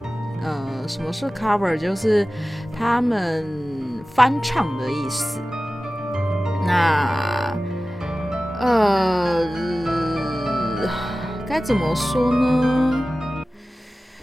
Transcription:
X:1
M:6/8
L:1/16
Q:3/8=64
K:Bb
V:1 name="Harp"
[gb]6 g4 f2 | c12 | [Bb]2 [cc']2 [dd']2 [ff']2 [ee']2 [dd']2 | [cc']2 [Bb]2 [cc']2 [dd']6 |
[dd']2 [=e=e']2 [^f^f']2 [aa']2 [_a_a']2 [ff']2 | [=e=e']2 [dd']2 [ee']2 [^f^f']6 | [cc']2 [dd']2 [ee']2 [gg']2 [ff']2 [ee']2 |]
V:2 name="Harp"
[B,,G,B,D]2 F,2 [G,B,D]2 [G,B,D]2 G,2 [G,B,D]2 | _A,,2 E,2 [_G,B,E]2 [G,B,E]2 G,2 [G,B,E]2 | B,, A, D E D A, D A, D A, D A, | G,, F, B, C B, F, B, F B, F, B, F |
D,, ^F, A, _C A, F, A, ^F A, F, A, F | =B,,, ^F, A, =B, A, F, A, ^F A, F, A, F | C,, E, B, C B, E, B, E B, E, B, E |]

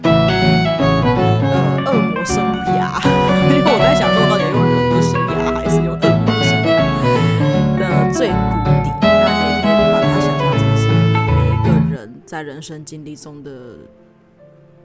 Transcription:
X:1
M:4/4
L:1/16
Q:"Swing" 1/4=160
K:A
V:1 name="Fiddle"
e2 f4 e2 c2 B2 A2 c2- | c2 z12 z2 | B2 d4 f2 e2 d4 c2 | B8 z8 |
e2 f4 e2 c2 B2 A2 c2- | c2 z12 z2 | e2 f4 e4 c4 B2 | A12 z4 |]
V:2 name="Pedal steel guitar"
z16 | z2 d2 d2 =c2 d2 f4- f z | z16 | z6 c2 e6- e z |
z16 | z2 F4 E2 A2 A4- A z | z16 | z6 A2 B2 A2 z4 |]
V:3 name="Steel-string acoustic guitar"
[C,E,A,CF]2 z2 [C,E,A,CF] z3 [C,E,A,CF]2 z2 [C,E,A,CF] z3 | [C,F,A,CF]2 z2 [C,F,A,CF] z3 [C,F,A,CF]2 z2 [C,F,A,CF] z3 | [D,F,B,CF]2 z2 [D,F,B,CF] z3 [D,F,B,CF]2 z2 [D,F,B,CF] z3 | [E,G,B,EG]2 z2 [E,G,B,EG] z3 [E,G,B,EG]2 z2 [E,G,B,EG] z3 |
[B,,E,A,CA]2 z2 [B,,E,A,CA] z3 [B,,E,A,CA]2 z2 [B,,E,A,CA] z3 | [D,F,A,CF]2 z2 [D,F,A,CF] z3 [D,F,A,CF]2 z2 [D,F,A,CF] z3 | [E,B,DG]2 z2 [E,B,DG] z3 [E,B,DG]2 z2 [E,B,DG] z3 | [C,E,A,CA]2 z2 [C,E,A,CA] z3 [C,E,A,CA]2 z2 [C,E,A,CA] z3 |]
V:4 name="Hollow-body jazz guitar" clef=bass
E,2 F,4 E,2 C,2 B,,2 A,,2 C,2- | C,2 z12 z2 | C,2 F,4 A,2 F,2 F,4 D,2 | B,,8 z8 |
E,2 A,4 E,2 C,2 B,,2 A,,2 D,2- | D,2 z12 z2 | G,2 G,4 G,4 D,4 C,2 | A,,12 z4 |]
V:5 name="Upright bass" clef=bass
A,,,8 A,,,4 G,,,4 | F,,,8 C,,8 | F,,,8 B,,,8 | E,,,8 B,,,8 |
A,,,8 B,,,4 C,,4 | D,,8 A,,,8 | E,,8 C,,4 B,,,4 | A,,,8 E,,8 |]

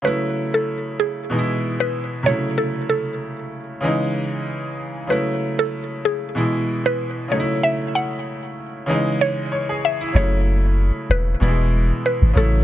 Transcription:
X:1
M:4/4
L:1/16
Q:"Swing 16ths" 1/4=95
K:F#dor
V:1 name="Synth pluck"
B3 A3 G4- G B3 c2 | A2 A6 z8 | B3 A3 G4- G B3 c2 | e2 f8 c4 e2 |
c6 B6 B2 A2 |]
V:2 name="Grand piano"
z16 | z16 | z16 | z12 c G2 E- |
E z12 z3 |]
V:3 name="Grand piano" clef=bass
[C,F,A,E]8 [B,,E,G,DE]6 [^B,,C,F,A,E]2- | [^B,,C,F,A,E]8 [C,E,G,D]8 | [C,F,A,E]8 [B,,E,G,E]6 [C,F,A,DE]2- | [C,F,A,DE]8 [C,E,G,D]8 |
[C,F,A,E]8 [B,,E,=G,^G,E]6 [C,F,A,E]2 |]
V:4 name="Sub bass" clef=bass
z16 | z16 | z16 | z16 |
F,,,4- F,,, z E,,,2 E,,,4 z G,,, A,,,2 |]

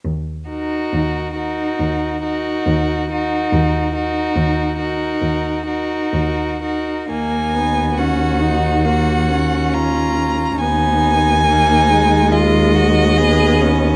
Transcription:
X:1
M:4/4
L:1/8
Q:1/4=69
K:Ebm
V:1 name="Violin"
z B2 B2 B2 B- | B B2 B2 B2 B | a2 g2 g2 b2 | a4 e4 |]
V:2 name="Violin"
z G2 G2 G2 G- | G G2 G2 G2 G | E2 G4 F2 | E2 E2 F G A D |]
V:3 name="Viola"
z E2 E2 E2 E- | E E2 E2 E2 E | B, C D E B, D3 | C2 B, A,3 C2 |]
V:4 name="Cello" clef=bass
E,,2 E,,2 E,,2 E,,2 | E,,2 E,,2 E,,2 E,,2 | E,,8 | E,,8 |]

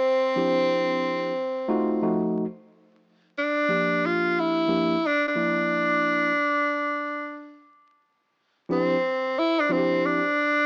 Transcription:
X:1
M:4/4
L:1/16
Q:"Swing 16ths" 1/4=90
K:Dm
V:1 name="Tenor saxophone"
C12- C2 z2 | z4 D4 F2 E4 D D- | D12- D2 z2 | z4 C4 E D C2 D4 |]
V:2 name="Tine electric piano"
z2 [F,CDEG]6 z2 [A,_EF^F]2 [=F,A,E_G]2 z2 | z6 [F,B,DG]6 [F,B,DG]2 z2 | [F,B,DE]6 z8 z2 | z4 [F,CDEG]2 z4 [F,CDE^FG]2 z4 |]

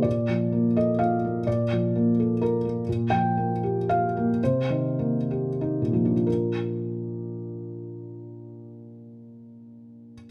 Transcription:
X:1
M:3/4
L:1/8
Q:1/4=110
K:Bb
V:1 name="Felt piano"
d3 e f2 | d4 B z | z g3 f2 | c6 |
[B,,F,DFB]6- | [B,,F,DFB]6 |]
V:2 name="Felt piano"
B,, F, B, A F B, | B,, F, B, A F B, | B,, F, B, G F B, | C, E, B, G E B, |
z6 | z6 |]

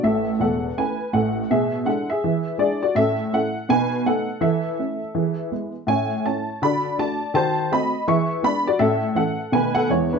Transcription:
X:1
M:4/4
L:1/8
Q:"Swing" 1/4=164
K:A
V:1 name="Honky-tonk piano"
[Ae]2 [Af]2 [Bg]2 [Af]2 | [Ge]2 [Af] [Ge]3 [Gd] [Fd] | [Ae]2 [Af]2 [Bg]2 [Af]2 | [Ae]6 z2 |
[cg]2 [ca]2 [db]2 [da]2 | [^Ba]2 [^d=b]2 [ec']2 [=db] [Fd] | [Ae]2 [Af]2 [Bg] [Af] [Ec] [DB] |]
V:2 name="Honky-tonk piano"
[A,,,A,,]2 [E,,,E,,]2 [A,CE]2 [A,,,A,,]2 | B,,2 [G,DE]2 [E,G]2 [G,DE]2 | [A,,C]2 [A,CE]2 [B,,^D]2 [A,B,D]2 | E,2 [A,CE]2 [E,G]2 [G,B,E]2 |
[A,,C]2 [A,CE]2 [D,F]2 [A,DF]2 | [^D,F]2 [A,^B,F]2 [E,G]2 [G,=B,=D]2 | [A,,C]2 [E,A,C]2 [B,,^D,A,B,^D]2 [E,,E,G,B,]2 |]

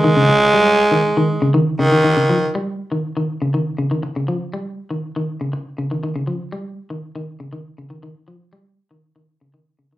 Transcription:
X:1
M:4/4
L:1/16
Q:1/4=120
K:Dblyd
V:1 name="Tenor saxophone" clef=bass
A,12 z2 E,2- | E,4 z12 | z16 | z16 |
z16 |]
V:2 name="Clean electric guitar" clef=bass
E, D, z2 G,2 z E,2 E,2 D, E,2 D, E, | E, D, F,2 G,2 z E,2 E,2 D, E,2 D, E, | z D, F,2 G,2 z E,2 E,2 D, z2 D, E, | E, D, F,2 G,2 z E,2 E,2 D, E,2 D, E, |
E, z F,2 G,2 z E,2 E,2 D, E,2 D, E, |]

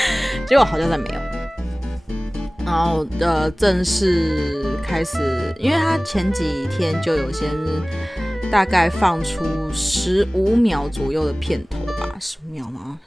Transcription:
X:1
M:4/4
L:1/8
Q:"Swing" 1/4=237
K:Ephr
V:1 name="Clarinet"
c c2 e3 d2 | e4 z4 | z8 | z6 z c- |
c c2 d d2 c d | e3 z d d3 | [K:C] c B3 c d e d | ^c A4 c3 |
c B3 c d e d | B d4 z3 | z8 | z4 z d2 z |]
V:2 name="Steel-string acoustic guitar"
[C,^F,A,D^F] z [C,F,A,DF] z [C,F,A,DF] z [C,F,A,DF] z | [E,B,D^G] z [E,B,DG] z [E,B,DG] z [E,B,DG] z | [E,A,DEA] z [E,A,DEA] z [E,A,DEA] z [E,A,DEA] z | [B,,F,A,DA] z [B,,F,A,DA] z [B,,F,A,DA] z [B,,F,A,DA] z |
[D,A,C^FA] z [D,A,CFA] z [D,A,CFA] z [D,A,CFA] z | [E,B,D^G] z [E,B,DG] z [D,F,B,D=G] z [D,F,B,DG] z | [K:C] [C,G,B,EG] z [C,G,B,EG] z [C,G,B,EG] z [C,G,B,EG] z | [E,G,^CEA] z [E,G,CEA] z [E,G,CEA] z [E,G,CEA] z |
[D,A,C^FA] z [D,A,CFA] z [D,A,CFA] z [D,A,CFA] z | [D,G,B,DG] z [D,G,B,DG] z [D,G,B,DG] z [D,G,B,DG] z | [C,G,B,EG] z [C,G,B,EG] z [C,G,B,EG] z [C,G,B,EG] z | [D,F,CDA] z [D,F,CDA] z [D,F,CDA] z [D,F,CDA] z |]
V:3 name="Analog synth bass" clef=bass
^F,,,4 G,,,2 F,,,2 | E,,,4 B,,,4 | E,,,4 B,,,4 | B,,,4 B,,,2 C,,2 |
D,,4 A,,,4 | E,,4 G,,4 | [K:C] C,,4 G,,4 | A,,,4 E,,4 |
A,,,4 D,,4 | G,,,2 G,,,2 A,,,2 B,,,2 | C,,4 G,,,4 | D,,4 A,,,4 |]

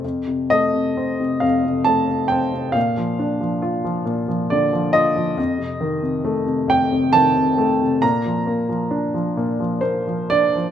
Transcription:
X:1
M:3/4
L:1/16
Q:1/4=68
K:Bb
V:1 name="Grand piano"
z2 e4 f2 a2 g2 | f6 z2 d2 e2- | e6 g2 a4 | b8 c2 d2 |]
V:2 name="Grand piano" clef=bass
F,, C, A, C, C C, F,, C, A, C, C C, | B,, F, D F, F F, B,, F, D, F, F F, | F,, C, E, C, A, C, F,, C, E, C, A, C, | B,, F, B, F, D F, B,, F, B, F, D F, |]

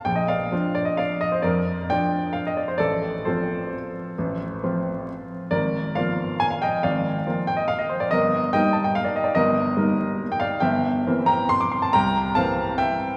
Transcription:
X:1
M:3/4
L:1/16
Q:1/4=137
K:Bb
V:1 name="Grand piano"
g e [df]4 d e [df]2 e c | [Bd]4 [dg]4 f e d c | [Ad]4 [Ac]8- | [Ac]8 z4 |
[Bd]4 [df]4 _a f [eg]2 | [df]6 g e f e c d | [Be]4 [eg]2 a g f d e d | [Be]8- [Be] g [df]2 |
[=eg]6 [gb]2 c' d' c' a | [gb]4 [fa]4 [=eg]4 |]
V:2 name="Grand piano" clef=bass
B,,,4 [F,DF]8 | F,,4 [F,DF]8 | A,,,4 [F,CF]8 | A,,,4 [F,CF]8 |
_A,,,4 [F,B,F]8 | _A,,,4 [F,B,F]8 | G,,,4 [G,B,E]8 | G,,,4 [G,B,E]8 |
G,,,4 [=E,B,C]8 | C,,4 [=E,B,C]8 |]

